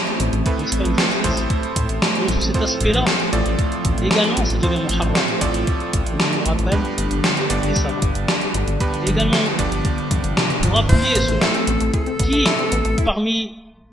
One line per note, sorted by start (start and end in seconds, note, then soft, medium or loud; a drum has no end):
0.00 0.43 A2 medium
0.00 6.68 A3 medium
0.00 0.43 C4 medium
0.00 4.59 C4 medium
0.00 0.43 E4 medium
0.00 0.43 A4 medium
0.00 0.43 C5 loud
0.07 closed hi-hat soft
0.20 0.29 A1 medium
0.20 closed hi-hat medium
0.33 0.42 A1 medium
0.33 closed hi-hat soft
0.46 1.21 A2 medium
0.46 1.21 C4 medium
0.46 1.21 E4 medium
0.46 1.21 A4 medium
0.46 1.21 B4 medium
0.46 kick loud
0.46 closed hi-hat soft
0.59 closed hi-hat soft
0.72 0.81 A1 medium
0.72 closed hi-hat medium
0.85 0.95 A1 medium
0.85 closed hi-hat soft
0.98 snare loud
0.98 closed hi-hat medium
1.11 closed hi-hat soft
1.24 1.34 A1 loud
1.24 2.51 A2 medium
1.24 2.51 C4 medium
1.24 2.51 E4 medium
1.24 2.51 A4 medium
1.24 2.51 C5 loud
1.24 kick medium
1.24 closed hi-hat medium
1.37 1.47 A1 medium
1.37 closed hi-hat medium
1.50 kick loud
1.50 closed hi-hat soft
1.63 closed hi-hat soft
1.76 1.86 A2 medium
1.76 kick loud
1.76 closed hi-hat medium
1.89 1.99 A1 medium
1.89 closed hi-hat soft
2.02 snare loud
2.02 closed hi-hat soft
2.15 closed hi-hat soft
2.28 2.38 A1 medium
2.28 closed hi-hat medium
2.41 2.51 A1 medium
2.41 closed hi-hat soft
2.54 3.30 A2 medium
2.54 6.68 F3 medium
2.54 3.30 C4 medium
2.54 3.30 F4 medium
2.54 3.30 A4 medium
2.54 3.30 C5 medium
2.54 kick loud
2.54 closed hi-hat soft
2.68 closed hi-hat soft
2.80 2.90 A1 medium
2.80 closed hi-hat medium
2.94 3.03 A1 medium
2.94 closed hi-hat soft
3.07 snare loud
3.07 closed hi-hat soft
3.20 closed hi-hat soft
3.33 3.42 A1 loud
3.33 4.60 A2 medium
3.33 4.60 C4 medium
3.33 4.60 F4 medium
3.33 4.60 A4 medium
3.33 4.60 D5 loud
3.33 closed hi-hat medium
3.46 3.55 A1 medium
3.46 closed hi-hat soft
3.59 kick loud
3.59 closed hi-hat soft
3.72 closed hi-hat soft
3.85 3.94 A1 medium
3.85 kick loud
3.85 closed hi-hat medium
3.98 4.08 A1 medium
3.98 closed hi-hat soft
4.11 snare loud
4.11 closed hi-hat soft
4.24 closed hi-hat soft
4.37 4.47 A1 medium
4.37 closed hi-hat medium
4.50 4.60 A1 medium
4.50 closed hi-hat soft
4.63 5.38 A2 medium
4.63 5.38 C4 medium
4.63 5.38 F4 medium
4.63 5.38 A4 medium
4.63 5.38 C5 medium
4.63 kick loud
4.63 closed hi-hat soft
4.76 closed hi-hat soft
4.89 4.99 A1 medium
4.89 closed hi-hat medium
5.02 5.12 A1 medium
5.02 closed hi-hat soft
5.15 snare loud
5.15 closed hi-hat soft
5.28 closed hi-hat soft
5.41 5.51 A1 loud
5.41 6.69 A2 medium
5.41 6.69 C4 medium
5.41 6.69 F4 medium
5.41 6.69 A4 medium
5.41 6.69 D5 loud
5.41 kick medium
5.41 closed hi-hat medium
5.54 5.64 A1 medium
5.54 closed hi-hat medium
5.67 kick loud
5.67 closed hi-hat soft
5.80 closed hi-hat soft
5.93 6.03 A1 medium
5.93 kick loud
5.93 closed hi-hat medium
6.06 6.16 A1 medium
6.06 closed hi-hat soft
6.20 snare loud
6.20 closed hi-hat soft
6.33 closed hi-hat soft
6.46 6.55 A1 medium
6.46 closed hi-hat medium
6.59 6.68 A1 medium
6.59 closed hi-hat soft
6.72 7.47 G2 medium
6.72 10.85 D3 medium
6.72 8.78 G3 medium
6.72 7.47 B3 medium
6.72 7.47 D4 medium
6.72 7.47 G4 medium
6.72 7.47 B4 medium
6.72 kick loud
6.72 closed hi-hat soft
6.85 closed hi-hat soft
6.98 7.08 G1 medium
6.98 closed hi-hat medium
7.11 7.21 G1 medium
7.11 closed hi-hat soft
7.24 snare loud
7.24 closed hi-hat medium
7.37 closed hi-hat soft
7.50 7.60 G1 medium
7.50 8.77 G2 medium
7.50 8.77 B3 medium
7.50 8.77 D4 medium
7.50 8.78 G4 medium
7.50 8.77 D5 loud
7.50 closed hi-hat medium
7.63 7.73 G1 medium
7.63 closed hi-hat soft
7.76 kick loud
7.76 closed hi-hat soft
7.89 closed hi-hat soft
8.02 8.12 G1 loud
8.02 kick loud
8.02 closed hi-hat medium
8.15 8.25 G1 medium
8.15 closed hi-hat soft
8.28 snare loud
8.28 closed hi-hat soft
8.41 closed hi-hat soft
8.54 8.64 G1 medium
8.54 closed hi-hat medium
8.67 8.77 G1 medium
8.67 closed hi-hat soft
8.80 9.56 G2 medium
8.80 10.87 F3 medium
8.80 9.56 B3 medium
8.80 9.56 D4 medium
8.80 9.56 G4 medium
8.80 9.56 B4 medium
8.80 kick loud
8.80 closed hi-hat medium
8.94 closed hi-hat soft
9.06 9.16 G1 medium
9.06 closed hi-hat loud
9.19 9.29 G1 medium
9.19 closed hi-hat medium
9.33 snare loud
9.33 closed hi-hat soft
9.46 closed hi-hat soft
9.59 9.68 G1 loud
9.59 10.86 G2 medium
9.59 10.86 B3 medium
9.59 10.86 D4 medium
9.59 10.86 G4 medium
9.59 10.86 D5 loud
9.59 kick medium
9.59 closed hi-hat medium
9.72 9.81 G1 medium
9.72 closed hi-hat medium
9.85 kick loud
9.85 closed hi-hat soft
9.98 closed hi-hat soft
10.11 10.21 G2 medium
10.11 kick loud
10.11 closed hi-hat medium
10.11 high tom medium
10.24 10.33 G1 medium
10.24 closed hi-hat medium
10.37 snare loud
10.37 closed hi-hat soft
10.37 mid tom medium
10.50 closed hi-hat soft
10.50 mid tom medium
10.63 10.73 G1 medium
10.63 kick medium
10.63 closed hi-hat medium
10.63 mid tom medium
10.76 10.86 G1 medium
10.76 closed hi-hat soft
10.76 mid tom medium
10.89 13.07 C3 medium
10.89 13.07 A3 medium
10.89 10.97 E4 medium
10.89 11.43 C5 loud
10.89 kick loud
10.89 closed hi-hat medium
10.89 crash medium
11.02 11.07 C4 medium
11.02 closed hi-hat soft
11.15 11.25 A1 medium
11.15 11.23 B3 medium
11.15 closed hi-hat medium
11.28 11.38 A1 medium
11.28 11.36 A3 medium
11.28 closed hi-hat medium
11.41 11.49 E4 loud
11.41 11.93 A4 loud
11.41 snare loud
11.41 closed hi-hat medium
11.54 11.66 C4 medium
11.54 closed hi-hat soft
11.67 11.77 A1 loud
11.67 11.75 B3 medium
11.67 closed hi-hat medium
11.80 11.90 A1 medium
11.80 11.92 A3 medium
11.80 closed hi-hat medium
11.94 12.01 E4 medium
11.94 13.00 A4 loud
11.94 kick loud
11.94 closed hi-hat soft
12.06 12.11 C4 medium
12.06 closed hi-hat soft
12.19 12.29 A1 medium
12.19 12.27 B3 medium
12.19 kick loud
12.19 closed hi-hat medium
12.33 12.42 A1 medium
12.33 12.40 A3 medium
12.33 closed hi-hat medium
12.46 12.53 E4 loud
12.46 snare loud
12.46 closed hi-hat medium
12.59 12.70 C4 medium
12.59 closed hi-hat soft
12.72 12.81 A1 medium
12.72 12.79 B3 medium
12.72 closed hi-hat loud
12.85 12.95 A1 medium
12.85 12.96 A3 medium
12.85 closed hi-hat medium
12.98 13.06 E4 medium
12.98 13.07 E4 loud
12.98 kick loud
12.98 closed hi-hat medium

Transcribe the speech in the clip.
N'est-ce pas une traîtrise? Donc sous cet aspect-là, également ça devient muharram, comme nous le rappellent les savants. Et également, pour appuyer cela, qui parmi